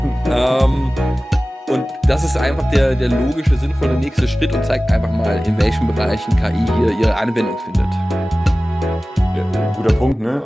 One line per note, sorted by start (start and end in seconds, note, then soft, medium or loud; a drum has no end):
0.00 0.42 A#1 medium
0.00 1.64 D#3 medium
0.00 1.64 B3 medium
0.00 1.64 F#4 medium
0.00 1.99 F#4 medium
0.00 1.99 D#5 medium
0.00 0.58 F#5 medium
0.00 1.99 A#5 loud
0.25 0.36 D#4 medium
0.25 0.40 D#4 loud
0.25 0.36 F#4 medium
0.25 0.41 F#4 medium
0.25 0.40 A#4 medium
0.25 0.37 A#4 loud
0.25 0.41 C#5 loud
0.25 0.37 D#5 loud
0.25 closed hi-hat medium
0.47 closed hi-hat medium
0.60 0.94 B1 loud
0.60 0.79 A#5 loud
0.60 kick loud
0.60 closed hi-hat loud
0.96 1.16 B1 medium
0.96 1.07 D#4 medium
0.96 1.12 D#4 medium
0.96 1.12 F#4 medium
0.96 1.08 F#4 medium
0.96 1.12 A#4 medium
0.96 1.08 A#4 medium
0.96 1.12 C#5 loud
0.96 1.08 D#5 medium
0.96 1.35 G#5 medium
0.96 closed hi-hat medium
1.17 closed hi-hat soft
1.32 1.70 F#5 loud
1.32 kick loud
1.32 cross-stick loud
1.32 closed hi-hat medium
1.67 1.79 D#4 medium
1.67 1.83 D#4 medium
1.67 1.79 F#4 medium
1.67 1.83 F#4 medium
1.67 1.83 A#4 medium
1.67 1.79 A#4 medium
1.67 1.83 C#5 medium
1.67 1.79 D#5 medium
1.67 2.06 F#5 medium
1.67 closed hi-hat medium
1.89 muted clean electric guitar stroke soft
1.89 closed hi-hat soft
2.03 2.56 C#2 loud
2.03 4.50 B2 medium
2.03 4.50 G#3 medium
2.03 4.85 E4 medium
2.03 4.50 E4 medium
2.03 4.85 G#5 loud
2.03 4.85 D#6 medium
2.03 kick loud
2.03 closed hi-hat loud
2.07 2.63 G#5 loud
2.39 2.51 B3 medium
2.39 2.54 E4 medium
2.39 2.51 E4 medium
2.39 2.55 G#4 medium
2.39 2.51 G#4 medium
2.39 2.54 B4 medium
2.39 2.55 D#5 loud
2.39 2.51 D#5 loud
2.39 closed hi-hat medium
2.60 2.74 B1 medium
2.60 2.77 E5 medium
2.60 closed hi-hat medium
2.75 3.27 B1 loud
2.75 3.43 D#5 medium
2.75 kick loud
2.75 cross-stick loud
2.75 closed hi-hat medium
3.10 3.22 B3 medium
3.10 3.26 E4 medium
3.10 3.22 E4 medium
3.10 3.26 G#4 medium
3.10 3.22 G#4 medium
3.10 3.26 B4 medium
3.10 3.22 D#5 medium
3.10 3.26 D#5 loud
3.10 closed hi-hat medium
3.32 closed hi-hat medium
3.46 3.80 C#2 loud
3.46 kick loud
3.46 closed hi-hat medium
3.81 4.02 D#2 loud
3.81 3.93 B3 medium
3.81 3.97 E4 medium
3.81 3.94 E4 medium
3.81 3.97 G#4 medium
3.81 3.94 G#4 medium
3.81 3.97 B4 medium
3.81 3.97 D#5 loud
3.81 3.94 D#5 loud
3.81 closed hi-hat medium
4.03 4.09 B4 soft
4.03 4.09 D#5 soft
4.03 closed hi-hat medium
4.18 4.85 G#1 medium
4.18 4.56 C#5 medium
4.18 kick loud
4.18 cross-stick medium
4.18 closed hi-hat medium
4.53 4.64 B3 medium
4.53 4.68 E4 medium
4.53 4.65 E4 medium
4.53 4.68 G#4 medium
4.53 4.65 G#4 medium
4.53 4.69 B4 medium
4.53 4.69 D#5 medium
4.53 4.65 D#5 medium
4.53 5.27 E5 loud
4.53 closed hi-hat medium
4.74 muted clean electric guitar stroke soft
4.74 closed hi-hat soft
4.89 5.42 E2 loud
4.89 7.35 B2 medium
4.89 7.35 G#3 medium
4.89 7.35 E4 medium
4.89 7.70 G#4 medium
4.89 7.71 F#5 medium
4.89 7.70 B5 loud
4.89 kick loud
4.89 closed hi-hat medium
5.25 5.36 B3 medium
5.25 5.36 F#4 medium
5.25 5.40 F#4 medium
5.25 5.36 G#4 medium
5.25 5.40 G#4 medium
5.25 5.40 B4 medium
5.25 5.40 D#5 medium
5.25 5.36 D#5 medium
5.25 5.62 F#5 medium
5.25 closed hi-hat medium
5.45 5.60 G#2 medium
5.45 closed hi-hat medium
5.60 6.13 D#2 loud
5.60 6.28 G#5 loud
5.60 kick loud
5.60 cross-stick loud
5.60 closed hi-hat loud
5.96 6.07 B3 medium
5.96 6.07 F#4 medium
5.96 6.11 F#4 loud
5.96 6.12 G#4 medium
5.96 6.08 G#4 medium
5.96 6.12 B4 medium
5.96 6.08 D#5 medium
5.96 6.12 D#5 loud
5.96 closed hi-hat medium
6.17 6.23 B4 soft
6.17 6.23 D#5 medium
6.17 closed hi-hat medium
6.31 6.65 E2 loud
6.31 6.70 F#5 loud
6.31 kick loud
6.31 closed hi-hat medium
6.67 6.87 E2 medium
6.67 6.78 B3 medium
6.67 6.83 F#4 loud
6.67 6.79 F#4 medium
6.67 6.79 G#4 loud
6.67 6.83 G#4 medium
6.67 6.83 B4 medium
6.67 6.83 D#5 loud
6.67 6.79 D#5 loud
6.67 7.78 A#5 loud
6.67 closed hi-hat medium
6.88 6.95 B4 soft
6.88 6.95 D#5 soft
6.88 closed hi-hat soft
7.03 kick loud
7.03 cross-stick loud
7.03 closed hi-hat medium
7.39 7.50 B3 medium
7.39 7.50 F#4 medium
7.39 7.54 F#4 medium
7.39 7.50 G#4 medium
7.39 7.55 G#4 medium
7.39 7.55 B4 medium
7.39 7.50 D#5 medium
7.39 7.55 D#5 loud
7.39 closed hi-hat medium
7.59 muted clean electric guitar stroke soft
7.59 closed hi-hat soft
7.74 8.27 F#2 loud
7.74 10.12 E3 medium
7.74 10.12 C#4 medium
7.74 10.12 F#4 loud
7.74 10.12 G#4 medium
7.74 10.12 E5 medium
7.74 9.22 G#5 loud
7.74 10.12 B5 loud
7.74 kick loud
7.74 closed hi-hat loud
8.10 8.21 C#4 medium
8.10 8.26 E4 medium
8.10 8.21 F#4 medium
8.10 8.25 G#4 medium
8.10 8.25 B4 medium
8.10 8.22 B4 loud
8.10 8.26 C#5 medium
8.10 8.22 E5 loud
8.10 closed hi-hat medium
8.31 8.45 E2 medium
8.31 closed hi-hat medium
8.46 8.99 E2 medium
8.46 kick loud
8.46 cross-stick loud
8.46 closed hi-hat loud
8.82 8.93 C#4 medium
8.82 8.97 E4 loud
8.82 8.93 F#4 loud
8.82 8.97 G#4 medium
8.82 8.97 B4 medium
8.82 8.93 B4 medium
8.82 8.97 C#5 loud
8.82 8.93 E5 medium
8.82 closed hi-hat medium
9.03 9.09 B4 soft
9.03 9.09 C#5 soft
9.03 closed hi-hat medium
9.16 9.50 F#2 loud
9.16 9.85 F#5 loud
9.16 kick loud
9.16 closed hi-hat medium
9.53 9.72 G#2 medium
9.53 9.64 C#4 medium
9.53 9.68 E4 medium
9.53 9.64 F#4 loud
9.53 9.68 G#4 medium
9.53 9.68 B4 medium
9.53 9.64 B4 medium
9.53 9.69 C#5 medium
9.53 9.65 E5 loud
9.53 closed hi-hat medium
9.74 closed hi-hat soft
9.83 9.89 D#5 medium
9.89 10.12 C#2 loud
9.89 10.12 C#5 medium
9.89 kick loud
9.89 cross-stick loud
9.89 closed hi-hat medium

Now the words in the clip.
ähm, und das ist einfach der, der logische, sinnvolle nächste Schritt und zeigt einfach mal, in welchen Bereichen KI hier ihre Anwendung findet. Ja, guter Punkt, ne?